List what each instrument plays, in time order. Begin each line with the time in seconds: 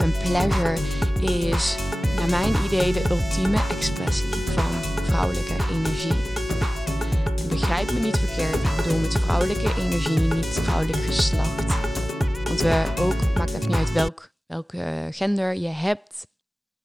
Already playing: ambient pad C#3 F#3 A3 E4 F#4
0.00 analog synth bass F#1, muted trumpet B4, kick, cross-stick, closed hi-hat, mid tom, shaker
0.14 marimba E5, closed hi-hat, shaker
0.26 marimba C#4, open hi-hat, shaker
0.39 analog synth bass F#1, marimba A4, muted trumpet B4, cross-stick, closed hi-hat, high conga, low conga, shaker
0.51 muted trumpet C#5, marimba C#5, kick, clap, closed hi-hat, shaker
0.65 marimba F#4, cross-stick, clap, shaker
0.77 analog synth bass F#1, muted trumpet C#5, open hi-hat, mid tom, high conga, shaker
0.91 marimba C#4, closed hi-hat, shaker
1.02 marimba F#4, kick, cross-stick, closed hi-hat, high conga, shaker
1.16 analog synth bass F#1, kick, shaker
1.27 marimba F#4, cross-stick, open hi-hat, shaker
1.41 analog synth bass F#1, marimba C#5, closed hi-hat, shaker
1.53 muted trumpet A4, kick, cross-stick, clap, closed hi-hat, shaker
1.67 marimba E5, closed hi-hat, shaker
1.78 analog synth bass F#1, marimba C#4, open hi-hat, shaker
1.92 marimba A4, cross-stick, closed hi-hat, shaker
2.04 analog synth bass F#1, muted trumpet B4, marimba C#5, kick, closed hi-hat, mid tom, low conga, shaker
2.18 marimba F#4, cross-stick, closed hi-hat, shaker
2.29 muted trumpet C#5, open hi-hat, shaker
2.43 analog synth bass F#1, marimba C#4, closed hi-hat, high conga, low conga, shaker
2.54 marimba F#4, kick, cross-stick, clap, closed hi-hat, shaker
2.69 shaker
2.80 analog synth bass F#1, marimba F#4, muted trumpet A4, cross-stick, open hi-hat, mid tom, high conga, shaker
2.94 marimba C#5, closed hi-hat, shaker
3.05 kick, cross-stick, closed hi-hat, mid tom, high conga, shaker
3.19 analog synth bass F#1, marimba E5, kick, shaker
3.31 marimba C#4, open hi-hat, high conga, shaker
3.45 analog synth bass F#1, marimba A4, cross-stick, closed hi-hat, shaker
3.56 muted trumpet A4, marimba C#5, kick, clap, closed hi-hat, shaker
3.70 marimba F#4, cross-stick, closed hi-hat, shaker
3.82 analog synth bass F#1, open hi-hat, high conga, shaker
3.96 marimba C#4, closed hi-hat, shaker
4.07 analog synth bass F#1, marimba F#4, muted trumpet B4, kick, cross-stick, closed hi-hat, mid tom, low conga, shaker
4.21 closed hi-hat, shaker
4.32 marimba F#4, cross-stick, open hi-hat, shaker
4.46 analog synth bass F#1, marimba C#5, closed hi-hat, high conga, low conga, shaker
4.58 muted trumpet B4, kick, cross-stick, clap, closed hi-hat, shaker
4.72 marimba E5, clap, closed hi-hat, shaker
4.83 analog synth bass F#1, marimba C#4, open hi-hat, mid tom, high conga, shaker
4.97 marimba A4, cross-stick, closed hi-hat, shaker
5.09 marimba C#5, muted trumpet C#5, kick, closed hi-hat, high conga, shaker
5.23 analog synth bass F#1, marimba F#4, kick, cross-stick, closed hi-hat, shaker
5.35 open hi-hat, shaker
5.48 analog synth bass F#1, marimba C#4, closed hi-hat, shaker
5.59 muted trumpet A4, kick, cross-stick, clap, closed hi-hat, shaker
5.74 closed hi-hat, shaker
5.85 analog synth bass F#1, marimba F#4, cross-stick, open hi-hat, high conga, shaker
5.99 marimba C#5, closed hi-hat, shaker
6.10 analog synth bass A1, ambient pad C#3 E3 A3 A4, marimba F#4, muted trumpet B4, kick, cross-stick, closed hi-hat, mid tom, low conga, shaker
6.25 closed hi-hat, low bongo, shaker
6.36 marimba F#4, muted trumpet C#5, cross-stick, open hi-hat, shaker
6.49 analog synth bass A1, marimba C#5, closed hi-hat, high bongo, high conga, low conga, shaker
6.61 kick, cross-stick, clap, closed hi-hat, low bongo, shaker
6.75 marimba E5, shaker
6.86 analog synth bass A1, marimba C#4, muted trumpet A4, open hi-hat, mid tom, high bongo, low bongo, high conga, shaker
7.01 marimba A4, cross-stick, closed hi-hat, shaker
7.12 marimba C#5, kick, closed hi-hat, mid tom, low bongo, high conga, shaker
7.26 analog synth bass A1, marimba F#4, kick, cross-stick, shaker
7.38 open hi-hat, high conga, shaker
7.51 analog synth bass A1, marimba C#4, closed hi-hat, low bongo, high conga, shaker
7.63 marimba F#4, muted trumpet A4, kick, cross-stick, clap, closed hi-hat, shaker
7.77 closed hi-hat, low bongo, shaker
7.88 analog synth bass A1, marimba F#4, cross-stick, open hi-hat, shaker
8.03 marimba C#5, closed hi-hat, high bongo, low bongo, shaker
8.14 analog synth bass A1, muted trumpet B4, kick, cross-stick, closed hi-hat, mid tom, shaker
8.28 marimba E5, closed hi-hat, shaker
8.39 marimba C#4, muted trumpet C#5, open hi-hat, low bongo, shaker
8.53 analog synth bass A1, marimba A4, cross-stick, closed hi-hat, high bongo, high conga, low conga, shaker
8.65 marimba C#5, muted trumpet E5, kick, clap, closed hi-hat, low bongo, shaker
8.79 marimba F#4, cross-stick, clap, shaker
8.90 analog synth bass A1, muted trumpet B4, open hi-hat, mid tom, high bongo, low bongo, high conga, shaker
9.04 marimba C#4, closed hi-hat, shaker
9.15 marimba F#4, kick, cross-stick, closed hi-hat, high conga, shaker
9.29 analog synth bass A1, kick, low bongo, shaker
9.41 marimba F#4, muted trumpet C#5, cross-stick, open hi-hat, shaker
9.55 analog synth bass A1, marimba C#5, closed hi-hat, low bongo, shaker
9.66 muted trumpet E5, kick, cross-stick, clap, closed hi-hat, shaker
9.80 marimba E5, closed hi-hat, low bongo, shaker
9.92 analog synth bass A1, marimba C#4, open hi-hat, shaker
10.06 marimba A4, cross-stick, closed hi-hat, shaker
10.17 analog synth bass A1, muted trumpet C#5, marimba C#5, kick, closed hi-hat, mid tom, low bongo, low conga, shaker
10.31 marimba F#4, cross-stick, closed hi-hat, shaker
10.42 muted trumpet B4, open hi-hat, low bongo, shaker
10.56 analog synth bass A1, marimba C#4, closed hi-hat, high bongo, high conga, low conga, shaker
10.68 marimba F#4, kick, cross-stick, clap, closed hi-hat, low bongo, shaker
10.82 shaker
10.93 analog synth bass A1, marimba F#4, muted trumpet A4, cross-stick, open hi-hat, mid tom, high bongo, high conga, shaker
11.08 marimba C#5, closed hi-hat, low bongo, shaker
11.19 kick, cross-stick, closed hi-hat, mid tom, high conga, shaker
11.33 analog synth bass A1, marimba E5, kick, low bongo, shaker
11.44 marimba C#4, open hi-hat, high conga, shaker
11.58 analog synth bass A1, marimba A4, cross-stick, closed hi-hat, low bongo, high conga, shaker
11.70 muted trumpet A4, marimba C#5, kick, clap, closed hi-hat, shaker
11.84 marimba F#4, cross-stick, closed hi-hat, shaker
11.95 analog synth bass A1, open hi-hat, low bongo, shaker
12.09 marimba C#4, closed hi-hat, high bongo, shaker
12.20 analog synth bass A1, marimba F#4, muted trumpet B4, kick, cross-stick, closed hi-hat, mid tom, low bongo, low conga, shaker
12.28 muted trumpet A4
12.35 muted trumpet B4, closed hi-hat, shaker
12.46 marimba F#4, muted trumpet B4, cross-stick, open hi-hat, low bongo, shaker
12.60 analog synth bass A1, marimba C#5, closed hi-hat, high bongo, high conga, low conga, shaker
12.71 kick, cross-stick, clap, closed hi-hat, shaker
12.85 marimba E5, clap, closed hi-hat, low bongo, shaker
12.97 analog synth bass A1, marimba C#4, muted trumpet C#5, open hi-hat, mid tom, high bongo, high conga, shaker
13.11 marimba A4, cross-stick, closed hi-hat, low bongo, shaker
13.22 marimba C#5, kick, closed hi-hat, high conga, shaker
13.36 analog synth bass E2, marimba F#4, kick, cross-stick, low bongo, shaker
13.48 open hi-hat, shaker
13.62 analog synth bass A2, marimba C#4, closed hi-hat, shaker
13.73 marimba F#4, muted trumpet A4, kick, cross-stick, clap, closed hi-hat, low bongo, shaker
13.87 closed hi-hat, shaker
13.99 analog synth bass F#1, marimba F#4, cross-stick, open hi-hat, low bongo, high conga, shaker